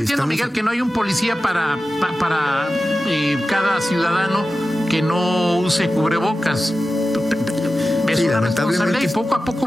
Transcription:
0.33 ambient pad E3
0.87 electric violin B4
1.18 ambient pad A3
1.39 electric violin A4
2.10 ambient pad C#4
2.46 electric violin C#5
2.54 ambient pad C#5
3.35 ambient pad A4
3.49 electric violin B4
4.02 electric violin A4
8.76 ambient pad D#3

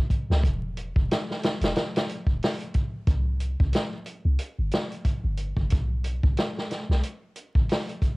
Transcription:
0.10 kick, closed hi-hat
0.30 808-style bass C#2, snare
0.43 808-style bass E1, kick, closed hi-hat
0.77 closed hi-hat
0.96 808-style bass E1, kick
1.11 snare, closed hi-hat
1.31 snare
1.43 snare, closed hi-hat
1.61 808-style bass E1, snare, closed hi-hat
1.76 snare, closed hi-hat
1.96 snare, closed hi-hat
2.09 closed hi-hat
2.27 808-style bass D1, kick
2.43 snare, open hi-hat
2.60 closed hi-hat
2.74 kick, closed hi-hat
3.07 808-style bass C2, kick, closed hi-hat
3.40 closed hi-hat
3.60 808-style bass C2, kick
3.73 snare, closed hi-hat
4.06 closed hi-hat
4.25 808-style bass C2
4.39 closed hi-hat
4.59 808-style bass G1
4.72 snare, closed hi-hat
4.92 closed hi-hat
5.05 kick, closed hi-hat
5.24 808-style bass G1
5.37 closed hi-hat
5.57 808-style bass G1, kick
5.70 808-style bass B1, kick, closed hi-hat
6.04 closed hi-hat
6.23 808-style bass B1, kick
6.37 snare, closed hi-hat
6.58 snare
6.71 snare, closed hi-hat
6.89 808-style bass B1, snare
7.03 closed hi-hat
7.35 closed hi-hat
7.55 808-style bass A1, kick
7.69 snare, open hi-hat
7.89 closed hi-hat
8.02 kick, closed hi-hat

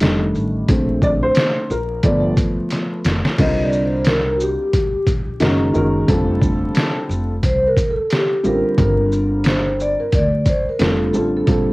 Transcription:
0.00 upright bass F1, upright piano D#3 G3 A3 D4, snare, closed hi-hat
0.35 upright bass A1, shaker
0.68 upright bass A#1, upright piano D3 A3 C4, kick, closed hi-hat
1.02 upright piano D5, kick, shaker
1.23 upright piano C5
1.35 snare, closed hi-hat
1.70 upright bass A#1, upright piano A#4, shaker
2.03 upright bass G1, upright piano F3 A3 B3 D5, kick, closed hi-hat
2.37 kick, closed hi-hat, shaker
2.70 snare, closed hi-hat
3.05 upright bass F1, snare, closed hi-hat, shaker
3.25 snare
3.38 upright bass C2, upright piano D3 G3 C4 F4 A#4, vibraphone D#5, kick, closed hi-hat, crash
3.63 vibraphone D5
3.73 shaker
3.86 vibraphone C5
4.04 vibraphone A#4, snare, closed hi-hat
4.36 vibraphone F#4
4.40 vibraphone G4, shaker
4.73 kick, closed hi-hat
5.07 upright bass A#1, kick, closed hi-hat, shaker
5.40 upright bass F#1, upright piano D#3 G#3 C#4 F#4 A#4, snare, closed hi-hat
5.74 upright bass F#1, upright piano D#3 G#3 C#4 F#4 A#4, shaker
6.08 upright bass F1, upright piano D3 G3 C4 F4 A4, kick, closed hi-hat
6.42 kick, shaker
6.75 snare, closed hi-hat
7.09 upright bass F1, shaker
7.43 upright bass C2, vibraphone C5, kick, closed hi-hat
7.67 vibraphone A#4
7.77 kick, closed hi-hat, shaker
7.91 vibraphone A4
8.10 vibraphone G4, snare, closed hi-hat
8.43 upright bass A1, upright piano D3 G3 C4 F4 G4, vibraphone A#4, shaker
8.77 upright bass G1, upright piano D3 G3 C4 F4 A#4, kick, closed hi-hat
9.12 shaker
9.44 vibraphone C5, snare, closed hi-hat
9.80 vibraphone D5, shaker
10.00 vibraphone A#4
10.12 upright bass D2, vibraphone D5, kick, closed hi-hat
10.45 vibraphone D5, kick, closed hi-hat, shaker
10.49 vibraphone C5
10.69 vibraphone A#4
10.79 upright bass F1, upright piano D3 G3 C4 F4 A4, snare, closed hi-hat
10.83 vibraphone A4
11.13 upright bass A1, upright piano D3 G3 C4 F4 A4, vibraphone F4, shaker
11.37 vibraphone A4
11.47 upright bass A#1, upright piano D3 G3 C4 F4 A4, kick, closed hi-hat

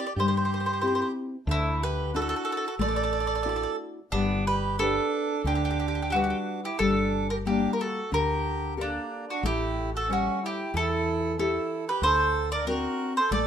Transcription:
Already playing: accordion G4
0.07 mandolin D5
0.16 fretless electric bass G2, nylon-string guitar G3, accordion G4
0.20 mandolin C5
0.28 mandolin C5
0.37 mandolin C5
0.45 mandolin C5
0.54 mandolin C5
0.60 mandolin C5
0.66 mandolin C5
0.73 mandolin C5
0.81 nylon-string guitar C4 E4 G4, mandolin C5
0.88 mandolin C5
0.95 mandolin C5
1.02 mandolin C5
1.47 fretless electric bass D2, nylon-string guitar D3, accordion A3
1.51 mandolin E4
1.82 accordion G4, mandolin B4
2.13 nylon-string guitar D4 E4 F#4, accordion F#4, mandolin A4
2.22 mandolin A4
2.29 mandolin A4
2.36 mandolin A4
2.45 mandolin A4
2.52 mandolin A4
2.57 mandolin A4
2.68 mandolin A4
2.79 fretless electric bass A1, nylon-string guitar A3, accordion A4, mandolin D5
2.88 mandolin D5
2.96 mandolin D5
3.04 mandolin D5
3.13 mandolin D5
3.20 mandolin D5
3.27 mandolin D5
3.35 mandolin D5
3.43 nylon-string guitar D4 E4 F#4, mandolin D5
3.49 mandolin D5
3.56 mandolin D5
3.63 mandolin D5
4.12 fretless electric bass G1, nylon-string guitar G3, accordion B3, mandolin D4
4.47 accordion G4, mandolin B4
4.79 nylon-string guitar D4 G4 B4, accordion D4, mandolin A4
5.44 fretless electric bass D2, nylon-string guitar D3, accordion D4, mandolin G4
5.55 mandolin G4
5.65 mandolin G4
5.71 mandolin G4
5.80 mandolin G4
5.88 mandolin G4
5.95 mandolin G4
6.02 mandolin G4
6.10 nylon-string guitar G3 D4 B4, accordion D4, mandolin F#4 G4
6.16 mandolin G4
6.24 mandolin G4
6.30 mandolin G4
6.64 accordion E4, mandolin G4
6.79 fretless electric bass G1, nylon-string guitar G3, accordion D4, mandolin A4
7.30 accordion G4, mandolin A#4
7.45 nylon-string guitar G3 A#3 A4, mandolin G4
7.49 accordion D4
7.73 accordion G4, mandolin A#4
7.81 accordion F#4, mandolin A4
8.12 fretless electric bass D2, nylon-string guitar D3, accordion G4, mandolin A#4
8.77 accordion A#3, nylon-string guitar G4 A4 A#4
8.81 mandolin D4
9.30 accordion D4, mandolin F#4
9.43 fretless electric bass A1, nylon-string guitar A3, accordion E4, mandolin G4
9.95 accordion F#4, mandolin A4
10.08 nylon-string guitar G3 A4 C#5, accordion C#4
10.13 mandolin F#4
10.43 accordion E4, mandolin G4
10.74 fretless electric bass E2, nylon-string guitar E3, accordion E4, mandolin A4
11.39 accordion E4, nylon-string guitar G4 A4 C#5, mandolin A4
11.89 accordion G4, mandolin B4
12.02 fretless electric bass D2, nylon-string guitar D3, accordion A4, mandolin C5
12.52 accordion A#4, mandolin D5
12.67 nylon-string guitar C4 D4 F#4, accordion F#4, mandolin A#4
13.17 accordion A4, mandolin C5
13.31 fretless electric bass A1, nylon-string guitar A3, accordion A4, mandolin D5

